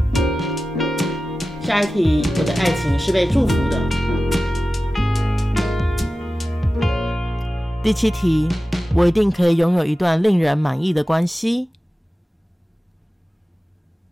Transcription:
0.00 0.12 G#1 loud
0.00 0.17 C#3 medium
0.00 0.10 C4 medium
0.00 0.11 F4 medium
0.00 0.13 F5 medium
0.13 0.35 D#2 medium
0.13 0.73 D#3 loud
0.13 0.73 C#4 medium
0.13 0.74 F4 medium
0.13 0.75 G4 medium
0.13 0.73 A#4 loud
0.13 kick loud
0.13 closed hi-hat medium
0.18 0.75 C5 loud
0.39 snare soft
0.57 closed hi-hat medium
0.75 2.17 D#3 medium
0.75 2.18 C#4 medium
0.80 2.19 F4 medium
0.80 2.20 G4 medium
0.80 1.35 A#4 loud
0.84 2.21 C5 medium
0.98 snare loud
0.98 closed hi-hat medium
0.98 maracas medium
1.40 snare soft
1.40 closed hi-hat medium
1.64 snare soft
1.82 closed hi-hat medium
2.05 kick medium
2.20 3.42 D#3 medium
2.20 3.43 C#4 medium
2.24 3.25 A#1 medium
2.24 3.44 F4 medium
2.24 3.45 G4 medium
2.24 snare medium
2.24 closed hi-hat medium
2.29 3.46 C#5 medium
2.35 snare medium
2.35 closed hi-hat medium
2.46 snare medium
2.46 closed hi-hat medium
2.56 snare medium
2.56 closed hi-hat medium
2.65 3.41 A#4 medium
2.65 snare loud
2.65 closed hi-hat medium
2.65 maracas medium
2.88 kick medium
3.08 closed hi-hat medium
3.30 4.92 F1 medium
3.30 kick loud
3.47 4.06 F3 medium
3.47 4.07 D#4 medium
3.47 4.08 G4 medium
3.47 3.87 A#4 medium
3.47 kick loud
3.47 closed hi-hat medium
3.51 4.08 A#4 loud
3.72 closed hi-hat soft
3.91 4.28 A#4 medium
3.91 snare soft
3.91 closed hi-hat medium
4.08 5.11 F3 medium
4.08 5.12 D#4 medium
4.14 5.14 G4 medium
4.14 5.15 A#4 loud
4.32 4.89 A#4 medium
4.32 snare loud
4.32 closed hi-hat medium
4.32 maracas medium
4.55 closed hi-hat soft
4.74 closed hi-hat medium
4.95 5.95 G#1 medium
4.95 5.51 G#4 medium
5.16 closed hi-hat medium
5.38 closed hi-hat soft
5.53 6.75 G#3 medium
5.53 6.77 F4 medium
5.53 6.66 F4 medium
5.53 closed hi-hat medium
5.58 6.78 A#4 medium
5.58 6.80 D#5 medium
5.58 snare loud
5.80 kick medium
5.98 6.79 D#2 loud
5.98 closed hi-hat medium
5.98 maracas medium
6.40 closed hi-hat medium
6.63 kick loud
6.74 10.61 A#3 medium
6.79 9.28 A#1 medium
6.79 10.69 F4 medium
6.79 10.66 G#4 medium
6.79 kick loud
6.83 10.70 C5 medium
6.88 10.75 C#5 loud
8.50 snare medium
8.73 snare medium
8.91 kick medium

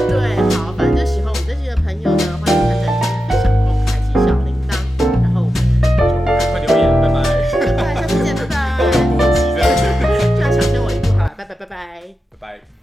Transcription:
0.00 0.36 D#4 medium
0.00 0.75 F#4 medium
0.00 0.47 B4 medium
0.08 0.74 G#1 medium
0.08 brush sweep soft
0.37 0.50 F#3 medium
0.37 0.50 B3 medium
0.37 0.50 D#4 medium
0.37 0.50 G#4 medium
0.50 snare soft
0.50 hi-hat pedal medium
0.78 0.91 B1 medium
0.78 0.92 D#3 medium
0.78 0.92 B3 medium
0.78 0.92 C#4 medium
0.78 0.92 F4 medium
0.78 1.59 G#4 soft
0.78 1.60 B4 medium
0.78 1.59 F5 medium
0.92 1.73 C#2 medium
0.92 brush sweep soft
1.34 snare medium
1.34 hi-hat pedal medium
1.76 2.57 D#2 medium
1.76 brush sweep soft
2.05 2.18 D#3 medium
2.05 2.18 G3 medium
2.05 2.18 D4 medium
2.05 2.18 F4 medium
2.18 snare medium
2.18 hi-hat pedal soft
2.46 2.60 D#3 medium
2.46 2.60 G3 medium
2.46 2.60 D4 medium
2.46 2.60 F4 medium
2.46 3.28 D5 soft
2.46 2.90 G5 medium
2.46 snare medium
2.46 ride medium
2.50 3.28 A#4 medium
2.61 3.26 A#1 medium
2.61 brush sweep soft
2.88 3.02 A5 medium
3.01 3.31 A#5 medium
3.01 snare medium
3.01 hi-hat pedal soft
3.30 3.44 G1 medium
3.30 4.96 A#4 soft
3.30 4.96 C5 soft
3.30 4.95 F#5 medium
3.30 snare soft
3.44 4.25 G#1 medium
3.44 brush sweep soft
3.87 snare soft
3.87 hi-hat pedal soft
4.15 4.28 F#3 medium
4.15 4.28 A#3 medium
4.15 4.28 C4 medium
4.15 4.28 G#4 medium
4.28 5.09 C2 medium
4.28 brush sweep soft
4.71 snare medium
4.71 hi-hat pedal medium
4.99 5.12 D3 medium
4.99 5.13 A#3 medium
4.99 5.13 C4 medium
4.99 5.12 A4 medium
4.99 snare soft
5.13 5.53 A#1 medium
5.13 brush sweep soft
5.55 5.95 B1 medium
5.55 snare medium
5.55 hi-hat pedal medium
5.83 5.98 D#5 medium
5.83 snare soft
5.98 6.64 F1 medium
5.98 6.80 F4 medium
5.98 6.27 A4 medium
5.98 6.05 D5 medium
5.98 brush sweep soft
6.27 6.80 A4 medium
6.27 6.80 D5 medium
6.27 6.65 F5 medium
6.39 snare medium
6.39 hi-hat pedal soft
6.67 7.22 E3 medium
6.67 7.22 A#3 medium
6.67 7.22 D4 medium
6.67 7.22 G4 medium
6.67 7.49 A#4 medium
6.67 7.26 E5 medium
6.67 muted upright bass stroke soft
6.67 snare soft
6.82 7.48 E1 medium
6.82 brush sweep soft
7.24 7.53 D5 medium
7.24 snare soft
7.24 hi-hat pedal soft
7.52 8.33 F4 soft
7.52 8.08 G4 soft
7.52 8.33 C#5 medium
7.52 muted upright bass stroke soft
7.66 8.47 A1 medium
7.66 brush sweep soft
8.08 8.34 F3 soft
8.08 8.34 A3 soft
8.08 8.34 C#4 soft
8.08 8.34 G4 medium
8.08 snare medium
8.08 hi-hat pedal medium
8.36 snare soft
8.50 8.91 D2 medium
8.50 brush sweep soft
8.50 snare soft
8.79 8.93 F4 medium
8.79 9.21 A4 medium
8.79 9.22 C5 medium
8.92 9.33 C2 medium
8.92 9.58 D3 medium
8.92 9.58 A3 medium
8.92 9.58 C4 medium
8.92 9.21 F4 medium
8.92 snare medium
8.92 hi-hat pedal soft
9.19 10.02 F4 medium
9.19 9.63 A4 medium
9.19 9.63 D5 medium
9.19 snare soft
9.34 9.75 D2 medium
9.34 brush sweep soft
9.34 snare soft
9.61 10.17 A4 medium
9.61 10.17 C5 medium
9.61 10.01 F5 loud
9.61 kick medium
9.61 crash medium
9.76 10.17 C2 medium
9.76 hi-hat pedal medium
10.04 10.48 D#5 medium
10.08 10.48 G#4 medium
10.19 10.60 A#1 medium
10.19 brush sweep medium
10.19 snare soft
10.45 11.26 C#5 medium
10.49 11.28 F4 medium
10.49 11.01 G#4 medium
10.60 11.02 G#1 medium
10.60 snare medium
10.60 hi-hat pedal medium
10.88 snare soft
11.03 11.28 G1 medium
11.03 brush sweep soft
11.03 snare soft

